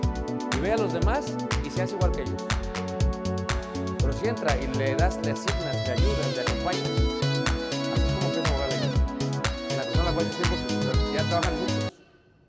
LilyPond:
<<
  \new Staff \with { instrumentName = "Lead electric guitar" } { \time 4/4 \key a \mixolydian \tempo 4 = 121 r1 | r1 | r2. e''4 | \key cis \minor cis''4 cis''8 a'4 b'4 cis''8 |
cis''4 e''4 r4 cis''4 | b'4 b'4 gis'8 b'4 cis''8 | }
  \new Staff \with { instrumentName = "Analog polysynth" } { \time 4/4 \key a \mixolydian <a d' fis' b'>2. <a d' fis' b'>4 | <a cis' fis' cis''>2. <a cis' fis' cis''>4 | <a cis' e' b'>2. r4 | \key cis \minor <b cis' e' b'>2. <gis cis' e' b'>4 |
<gis cis' e' b'>2. r4 | <gis b dis' b'>2. <gis b dis' b'>4 | }
  \new Staff \with { instrumentName = "Analog synth pad" } { \time 4/4 \key a \mixolydian << { a'1 | cis''1~ | cis''1 | \key cis \minor e'1~ |
e'1 | dis'1 | } \\ { <b d'>1 | <fis fis'>1 | <a e' b'>1 | <b cis'>1~ |
<b cis'>1 | gis1 | } >> }
  \new Staff \with { instrumentName = "Analog synth bass" } { \clef bass \time 4/4 \key a \mixolydian b,,8 b,8 b,,8 b,8 b,,8 b,8 b,,8 b,8 | fis,,8 fis,8 fis,,8 fis,8 fis,,8 fis,8 fis,,8 fis,8 | a,,8 a,8 a,,8 a,8 a,,8 a,8 a,,8 a,8 | \key cis \minor cis,8 cis8 cis,8 cis8 cis,8 cis8 cis,8 cis8 |
cis,8 cis8 cis,8 cis8 cis,8 cis8 cis,8 cis8 | gis,,8 gis,8 gis,,8 gis,8 gis,,8 gis,8 gis,,8 gis,8 | }
  \new DrumStaff \with { instrumentName = "Drums" } \drummode { \time 4/4 <hh bd>16 hh16 hh16 hh16 <hc hh bd>16 hh16 hh16 hh16 <hh bd>16 hh16 hh16 hh16 <hc hh bd>16 hh16 hh16 hh16 | <hh bd>16 hh16 hh16 hh16 <hc hh bd>16 hh16 <hc hh>16 hh16 <hh bd>16 hh16 hh16 hh16 <hc hh bd>16 hh16 hh16 hh16 | <hh bd>16 hh16 hh16 hh16 <hc hh bd>16 hh16 hh16 hh16 <hh bd>16 hh16 hh16 hh16 <hc hh bd tommh>16 <hh tommh>16 hh16 <hh toml>16 | <cymc hh bd>16 <hh tommh>16 hho16 hh16 <hc hh bd>16 hh16 hho16 <hh tommh>16 <hh bd>16 hh16 <hho tommh>16 hh16 <hc hh bd>16 hh16 hho16 hh16 |
<hh bd>16 <hho tommh>16 hho16 hh16 <hc hh bd>16 hh16 hho16 <hh tommh>16 <hh bd>16 hh16 hho16 hh16 <hc hh bd>16 hh16 hho16 hh16 | <hh bd>16 <hh tommh>16 hho16 hh16 <hc hh bd>16 hh16 hho16 <hh tommh>16 <hh bd>16 hh16 <hho tommh>16 hh16 <hc hh bd>16 hh16 hho16 hh16 | }
>>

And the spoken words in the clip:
y ve a los demás y se hace igual que ellos. Pero si entra y le das, le asignas, le ayudas, le acompañas, así es como empieza a mover la iglesia. Y en la persona a la cual yo sirvo ya trabajan muchos.